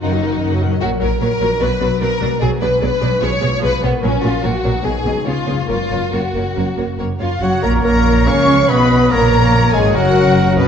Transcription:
Already playing: F#2 F#3 D#4 A#4
0.01 F#1 F#2 D#3 D#4 A#4 F#5
0.12 F#3 F#4 D#5
0.21 D#3 A#4 F#5
0.32 F#3 F#4 D#5
0.40 F#1 F#2 D#3 A#4 F#5
0.51 F#3 F#4 D#5
0.62 A#2 D#3 A#4 F#5
0.67 F#3 F#4
0.72 C#4 D#5
0.76 F#3 A#4
0.81 A#1 A#2 F#4 C#5
1.00 A#1 A#2 F#3 A#4 C#5
1.21 A#1 A#2 F#3 A#4 C#5
1.41 A#1 A#2 B2 F#3 A#4 C#5
1.47 F#3
1.52 D4
1.56 F#4 D5
1.61 B1 B2 F#3 F#4 B4
1.81 B1 B2 F#3 F#4 D5
2.00 B1 B2 F#3 F#4 A#4 D5
2.21 B1 B2 F#3 F#4 D5
2.28 G#3
2.32 D4
2.37 F#4 D5
2.41 B1 B2 F#3 G#4
2.61 B1 B2 F#3 G#4 B4 D5
2.81 B1 B2 F#3 G#4 B4 D5
3.00 B1 B2 F#3 G#4 D5
3.04 B2
3.09 G#3
3.13 C#4
3.18 F3 F4 G#4 C#5
3.22 B1 B2 C#5
3.40 B1 B2 F3 G#4 C#5
3.61 B1 B2 F3 G#4 B4 C#5
3.81 B1 A#2 B2 F3 B3 G#4 C#5
3.89 A#3
3.94 C#4
3.98 F#4
4.03 A#1 A#2 F#3 C#4 A#4 C#5
4.23 A#1 A#2 F#3 F4 A#4 C#5
4.42 A#1 A#2 F#3 F#4 A#4 C#5
4.63 A#1 A#2 B2 F#3 A#4 C#5
4.71 G#3
4.75 D#4
4.80 B2 F#3 F#4 D#5
4.84 B1 G#4
5.05 B1 B2 C#3 F#3 G#4 D#5
5.13 G#3
5.17 C#4
5.22 B4 C#5
5.26 C#2 C#3 B3 F4 G#4
5.47 C#2 C#3 B3 G#4 C#5
5.51 F#2
5.56 A#3
5.60 C#4
5.65 F#1 A#3 A#4
5.69 F#2 F4 C#5
5.90 F#1 F#2 A#3 A#4 C#5
6.12 F#1 F#2 A#3 F#4 A#4 C#5
6.34 F#1 F#2 A#3 A#4 C#5
6.55 F#1 F#2 A#3 A#4 C#5
6.77 F#1 F#2 A#3 A#4 C#5
6.98 F#1 F#2 A#3 A#4 C#5
7.20 F#1 F#2 A#3 F4 A#4 C#5 F5
7.41 F#1 F#2 F#3 F#4 C#5 F#5
7.53 C#3
7.62 A#1 A#2 A#3 A#4 A#5
7.75 C#4
7.83 A#1 A#2 A#3 A#4 A#5
7.96 C#4
8.06 C#5
8.26 C#2 F2 C#3 C#4 C#5 F5 C#6
8.38 F3
8.48 B3
8.68 B1 B2 B3 G#4 B4 D#5 B5
8.79 B4
8.90 C#5
9.01 G#5
9.11 A#1 F#2 A#2 A#3 A#4 C#5 A#5
9.22 C#3
9.43 C#4
9.53 F#4
9.63 A#4
9.73 G#1 G#2 G#3 G#4 C#5 G#5
9.84 F#5
9.93 F#1 F#2 F#3 F#4 A#4 C#5 F#5
10.04 A#4
10.15 C#4
10.26 C#3
10.36 A#3
10.46 C#3
10.56 B1 B2 A#3 B3 B4

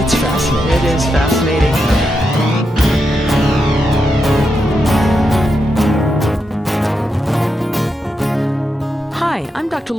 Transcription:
Already playing: C3 G3 A4 C5
0.12 D2 D3, snare, closed hi-hat, tambourine
0.42 closed hi-hat
0.70 C2 C3, kick, closed hi-hat
1.01 closed hi-hat
1.16 E2 E3, kick
1.29 snare, closed hi-hat, tambourine
1.60 C2 C3, kick, closed hi-hat
1.75 D2 D3
1.90 D1 D2 A2 D3 F#3 A3 D4 F#4 A4 D5, kick, snare, tambourine
2.76 D1 D2 A2 D3 A3, kick, crash, tambourine
2.81 F#4

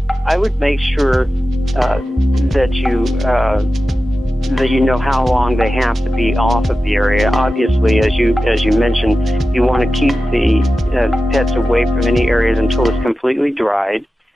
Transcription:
Already playing: F1 C4 A#4
0.04 F4
0.09 low woodblock
0.30 cabasa
0.44 cabasa
0.84 D#5
0.99 cabasa
1.13 kick, cabasa
1.68 cabasa
1.82 cross-stick, cabasa
2.17 C2
2.37 cabasa
2.51 F1, kick, cabasa
2.85 low woodblock
3.06 cabasa
3.20 cabasa
3.54 G1
3.75 cabasa
3.89 kick, cabasa
4.24 D#1
4.43 cabasa
4.58 cross-stick, cabasa
5.12 cabasa
5.26 F1, kick, cabasa
5.61 low woodblock
5.81 cabasa
5.95 cabasa
6.50 cabasa
6.64 kick, cabasa
7.19 cabasa
7.33 cross-stick, cabasa
7.68 C2
7.88 cabasa
8.02 F1, kick, cabasa
8.37 low woodblock
8.57 cabasa
8.71 cabasa
9.06 G1
9.26 cabasa
9.40 kick, cabasa
9.75 D#1, low woodblock
9.95 cabasa
10.09 cross-stick, cabasa
10.44 C2
10.64 cabasa
10.78 F1, kick, cabasa
11.13 low woodblock
11.33 cabasa
11.40 A#4
11.47 cabasa
12.02 cabasa
12.16 kick, cabasa
12.71 cabasa
12.85 cross-stick, cabasa

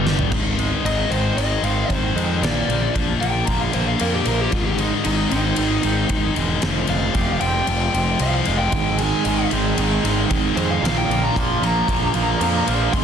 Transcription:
Already playing: G1 G2 D3 G3
0.07 snare
0.19 floor tom
0.31 G#1 G#2 D#3 G#3, kick, crash
0.58 G#2 D#3 G#3, ride
0.84 G#1 G#2 D#3 G#3 D#4 D#5, ride
1.10 G#1 G#2 D#3 G#3 C4 C5, ride
1.37 G#1 G#2 D#3 G#3 D#5, ride
1.63 G#1 G#2 D#3 G#3 C4 F5, ride
1.90 G#1 G#2 D#3 G#3 C5, kick, ride
2.15 F2 G#2 D#3 G#3, ride
2.42 A#1 A#2 F3 A#3 D5, snare, ride
2.68 A#1 A#2 F3 A#3, ride
2.94 A#1 A#2 F3 A#3 D4, kick, ride
3.21 A#1 A#2 F3 A#3 G5, ride
3.45 A#1 A#2 D3 F3 A#5, kick, ride
3.49 A#3
3.60 F5
3.73 A#1 A#2 F3 A#3 C5, ride
3.87 F5
3.99 F2 A#2 D3 F3 A#3 A#4, ride
4.14 G4
4.25 A#1 A#2 F3 A#3 A#4, ride
4.41 G4
4.51 G#1 G#2 D#3 G#3 F4, kick, ride
4.63 G4
4.78 G#2 D#3 G#3 D#4, ride
5.04 G#1 G#2 D#3 G#3 D#4, ride
5.30 G#1 G#2 D#3 G#3 C4 D#4, ride
5.56 G#1 G#2 D#3 G#3, ride
5.83 G#1 G#2 D#3 G#3 C4, ride
6.08 G#1 G#2 D#3 G#3, kick, ride
6.35 E1 G#2 D#3 G#3, ride
6.62 F1 F2 C3 F3, snare, ride
6.87 F1 F2 C3 F3 G#3 F5, ride
7.13 F1 F2 C3 F3 G4, kick, ride
7.40 F1 F2 C3 F3 C4 G5, ride
7.66 F1 F2 C3 F3, ride
7.93 F1 F2 C3 F3 C4, ride
8.19 C2 F2 C3 F3 F5, ride
8.34 F5
8.45 F1 F2 C3 F3 G#3, ride
8.58 G5
8.72 G#1 G#2 D#3 G#3, kick, ride
8.98 G#2 D#3 G#3 G#5, ride
9.24 G#1 G#2 D#3 G#3 D#4, ride
9.51 G#1 G#2 D#3 G#3 C4, ride
9.78 G#1 G#2 D#3 G#3, ride
10.04 G#1 G#2 D#3 G#3 C4, snare, ride
10.30 G#1 G#2 D#3 G#3, kick, ride
10.56 F2 G#2 D#3 G#3 C5, ride
10.71 F5
10.82 A#1 A#2 F3 A#3, ride
10.86 snare
10.97 G5
11.08 A#1 A#2 F3 A#3, ride
11.24 A#5
11.35 A#1 A#2 F3 A#3 D4 C6, kick, ride
11.61 A#1 A#2 F3 A#3 A#5, ride
11.88 A#1 A#2 D3 F3 A#3, kick, ride
12.14 A#1 A#2 F3 A#3, ride
12.40 F2 A#2 D3 F3 A#3, ride
12.68 A#1 A#2 F3 A#3, ride
12.93 G#1 G#2 D#3 G#3 C6, kick, ride

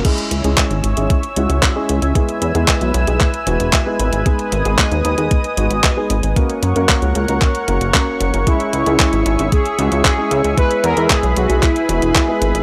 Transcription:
0.05 G#3 C#4 E4 G#4 C#5 E5 G#5 E6, kick, closed hi-hat, crash
0.18 closed hi-hat
0.31 C#2, closed hi-hat
0.44 C#2 G#3 C#4 E4 G#4, closed hi-hat
0.57 kick, clap, closed hi-hat
0.71 G#1, closed hi-hat
0.84 G#1, closed hi-hat
0.97 G#1 G#3 C#4 E4 G#4, closed hi-hat
1.10 kick, closed hi-hat
1.23 closed hi-hat
1.36 C#2 G#3 C#4 E4 F#4, closed hi-hat
1.50 C#2, closed hi-hat
1.63 kick, clap, closed hi-hat
1.76 G#3 C#4 E4 G#4
1.89 C#2, closed hi-hat
2.02 C#2, closed hi-hat
2.15 G#3 B3 E4 G#4 B4 E6, kick, closed hi-hat
2.29 closed hi-hat
2.42 E2, closed hi-hat
2.55 E2 G#3 B3 E4 G#4, closed hi-hat
2.68 kick, clap, closed hi-hat
2.81 B1, closed hi-hat
2.94 B1, closed hi-hat
3.07 B1 G#3 B3 E4 G#4, closed hi-hat
3.20 kick, clap, closed hi-hat
3.34 closed hi-hat
3.47 E1 G#3 B3 E4 F#4, closed hi-hat
3.60 E1, closed hi-hat
3.73 kick, clap, closed hi-hat
3.86 G#3 B3 E4 G#4
4.00 G#1, closed hi-hat
4.13 G#1, closed hi-hat
4.26 G#3 B3 D#4 G#4 D#5 D#6, kick, closed hi-hat
4.39 closed hi-hat
4.52 G#1, closed hi-hat
4.65 G#1 G#3 B3 D#4 G#4, closed hi-hat
4.78 kick, clap, closed hi-hat
4.92 D#2, closed hi-hat
5.05 D#2, closed hi-hat
5.18 D#2 G#3 B3 D#4 G#4, closed hi-hat
5.31 kick, closed hi-hat
5.44 closed hi-hat
5.57 G#1 G#3 B3 D#4 F#4, closed hi-hat
5.71 G#1, closed hi-hat
5.84 kick, clap, closed hi-hat
5.97 G#3 B3 D#4 G#4
6.10 G#1, closed hi-hat
6.23 G#1, closed hi-hat
6.36 A#3 C#4 F#4 A#4 C#5 F#5 C#6, kick, closed hi-hat
6.50 closed hi-hat
6.63 F#2, closed hi-hat
6.76 F#2 A#3 C#4 F#4 A#4, closed hi-hat
6.89 kick, clap, closed hi-hat
7.02 C#2, closed hi-hat
7.15 C#2, closed hi-hat
7.28 C#2 A#3 C#4 F#4 A#4, closed hi-hat
7.42 kick, clap, closed hi-hat
7.55 closed hi-hat
7.68 F#1 A#3 C#4 F#4 A#4, closed hi-hat
7.81 F#1, closed hi-hat
7.94 A#3 C#4 F#4 A#4, kick, clap, closed hi-hat
8.21 F#1, closed hi-hat
8.34 F#1 A#3 C#4 F#4 A#4, closed hi-hat
8.47 G#3 C#4 E4 G#4 E5, kick, closed hi-hat
8.60 closed hi-hat
8.73 C#2, closed hi-hat
8.86 C#2 G#3 C#4 E4 G#4, closed hi-hat
9.00 kick, clap, closed hi-hat
9.13 G#1, closed hi-hat
9.26 G#1, closed hi-hat
9.39 G#1 G#3 C#4 E4 G#4, closed hi-hat
9.52 G#4, kick, closed hi-hat
9.65 closed hi-hat
9.79 C#2 G#3 C#4 E4 F#4, closed hi-hat
9.92 C#2, closed hi-hat
10.05 G#4, kick, clap, closed hi-hat
10.18 G#3 C#4 E4 G#4
10.31 C#2, closed hi-hat
10.44 C#2, closed hi-hat
10.57 G#3 B3 E4 G#4 B4 B5, kick, closed hi-hat
10.71 closed hi-hat
10.84 E2 A#4, closed hi-hat
10.97 E2 G#3 B3 E4 G#4, closed hi-hat
11.10 G#4, kick, clap, closed hi-hat
11.23 B1, closed hi-hat
11.36 B1 F#4, closed hi-hat
11.50 B1 G#3 B3 E4 G#4, closed hi-hat
11.63 E4, kick, clap, closed hi-hat
11.76 closed hi-hat
11.89 E1 G#3 B3 E4 F#4, closed hi-hat
12.02 E1, closed hi-hat
12.15 kick, clap, closed hi-hat
12.28 G#3 B3 E4 G#4
12.42 G#1, closed hi-hat
12.55 G#1, closed hi-hat

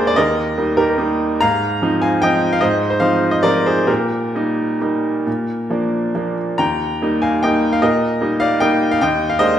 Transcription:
Already playing: D#2 G#3 A#3 D4 G#4 A#4 C5 D5 D#5 F5 G5
0.07 D5
0.16 D#2 A#4 D#5
0.57 G3 A#3 D#4
0.77 G4 A#4
0.97 G3 A#3 D#4
1.41 G#2 F5 A#5
1.82 F3 C4 D#4
2.02 F5 G#5
2.22 F3 C4 D#4 D#5 G5
2.53 F5
2.61 G#2 C5 D#5
2.90 C5
3.00 F3 C4 D#4 C5 F5
3.31 D#5
3.43 F3 C4 D#4 A#4 D5
3.66 G#4 C5
3.87 A#2 G4 A#4
4.35 G3 A#3 D#4
4.81 G3 A#3 D#4
5.27 A#2
5.70 F3 A#3 D4
6.15 F3 A#3 D4
6.58 D#2 G5 A#5
7.02 G3 A#3 D#4
7.22 F5 G#5
7.43 G3 A#3 D#4 D#5 G5
7.73 F5
7.82 A#2 A#4 D#5
8.21 G3 A#3 D#4
8.40 D5 F5
8.60 G3 A#3 D#4 D#5 G5
8.91 F5
9.01 D#2 D#5 G5
9.30 F5
9.39 G#3 A#3 D4 C5 D#5

